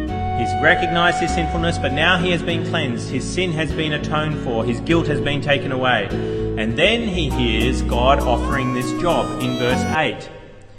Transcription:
0.07 F#1 F#2 C#3 F#3 A3 C#4 F#4 F#5
0.68 F#3 A3 C#4 F#4
1.27 C#2 F#2 C#3 F#3 A3 C#4 F#4
1.58 F#1
1.89 F#3 A3 C#4 F#4
2.19 F#3 A3 C#4 F#4
2.48 A1 A2 E3 F#3 A3 C#4 F#4
3.09 F#3 A3 C#4 F#4
3.68 E2 A2 E3 F#3 A3 C#4 F#4
3.99 A1
4.30 F#3 A3 C#4 F#4
4.61 F#3 A3 C#4 F#4
4.89 A1 A2 D3 E3 A3 E4 F#4
5.21 E3 A3 E4 F#4
5.51 E3 A3 E4 F#4
6.09 A1 A2 D3 E3 A3 E4 F#4
6.39 A1
6.69 E2 E3 A3 E4 F#4
6.84 D2
6.98 C#2 A3 E4 F#4
7.03 E3
7.13 B1
7.29 B1 B2 D#3 F#3 A3, shaker
7.33 D#4 F#4
7.59 A3 B3 D#4 F#4, shaker
7.76 shaker
7.89 F#3 A3 D#4 F#4 A4, shaker
8.19 A3 D#4 F#4 B4, shaker
8.36 C#5, shaker
8.50 B2, shaker
8.80 A3 D#4 F#4, shaker
8.95 shaker
9.00 D#5
9.09 F#3 A3 B3 D#4 F#4, shaker
9.35 D#5
9.40 E5, shaker
9.69 F#1 F#2 C#3 F#3 A3 C#4 F#4 F#5, shaker

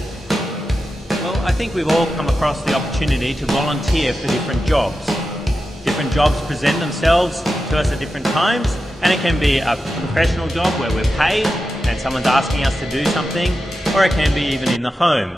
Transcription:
0.30 snare, open hi-hat
0.69 kick, open hi-hat
1.10 snare, open hi-hat
1.35 kick
1.49 kick, open hi-hat
1.89 snare, open hi-hat
2.28 kick, open hi-hat
2.67 snare, open hi-hat
2.94 kick
3.07 kick, open hi-hat
3.48 snare, open hi-hat
3.88 kick, crash
4.28 snare, open hi-hat
4.53 kick
4.68 kick, open hi-hat
5.07 snare, open hi-hat
5.47 kick, open hi-hat
5.87 snare, open hi-hat
6.12 kick
6.25 kick, open hi-hat
6.66 snare, open hi-hat
7.05 kick, open hi-hat
7.45 snare, open hi-hat
7.71 kick
7.85 kick, open hi-hat
8.24 snare, open hi-hat
8.64 kick, open hi-hat
9.04 snare, open hi-hat
9.30 kick
9.44 kick, open hi-hat
9.85 snare
9.97 high tom
10.10 mid tom
10.17 floor tom
10.24 kick, ride
10.50 ride
10.64 snare, ride
10.90 kick, ride
11.04 kick, ride
11.30 ride
11.44 snare, ride
11.69 ride
11.84 kick, ride
12.11 ride
12.24 snare, ride
12.50 kick, ride
12.65 kick, ride
12.91 ride
13.05 snare, ride
13.31 ride
13.46 kick, ride
13.72 ride
13.85 snare, ride
14.11 kick, ride
14.25 kick, ride
14.51 ride
14.66 snare, ride

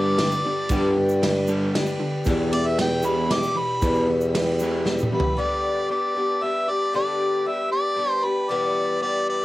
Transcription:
Already playing: G2 D3 G3 B3 D4 G4 B4 D5 B5
0.18 G2 D3 G3 B3 D4 G4, snare, ride
0.32 shaker
0.43 G2 D3 G3 B3 D4 G4
0.69 G2 D3 G3 B3 D4 G4, kick, ride, shaker
0.97 G2 D3
1.09 shaker
1.22 G2 D3 G3 B3 D4 G4, snare, ride
1.48 G2 D3 G3, shaker
1.73 G2 D3 G3 B3 D4 G4, snare, ride
1.86 shaker
2.00 G2 D3
2.25 E2 B2 E3 G3 B3 G4 E5, kick, ride, shaker
2.29 B4
2.53 E2 B2 D5, ride
2.67 E5
2.78 E2 B2 E3 G3 B3 G4 G5, snare, ride
3.03 E2 B2 E3 G3 B3 G4 B5, shaker
3.07 E3
3.30 E2 B2 E3 G3 B3 D6, snare, ride
3.34 G4
3.43 shaker
3.56 E2 B2 B5
3.82 E2 B2 E3 G3 B3 G4, kick, ride, shaker
3.95 shaker
4.10 E2 B2
4.21 shaker
4.34 E2 B2 E3 G3 B3 G4, snare, ride
4.59 E2 B2 E3, shaker
4.85 E2 B2 E3 G3 B3 G4, snare
4.99 shaker
5.03 mid tom
5.11 E2 B2 G3 B3 G4 B4
5.15 E3
5.20 floor tom
5.37 G2 D3 G3 B3 D4 G4 B4 D5 B5
5.89 G3 B3 D4 G4 D5
6.15 G3 B3 D4 G4
6.41 G3 B3 D4 G4 E5
6.68 G3 B3 D4 G4 D5
6.93 G2 D3 G3 B3 D4 G4 D5
7.45 G3 B3 D4 G4 E5
7.70 G3 B3 D4 G4 D5
7.96 G3 B3 D4 G4
8.10 C5
8.23 G3 B3 D4 G4 B4
8.49 E2 B2 E3 G3 B3 G4 D5 E5
9.00 E3 G3 B3 G4 D5
9.29 D5

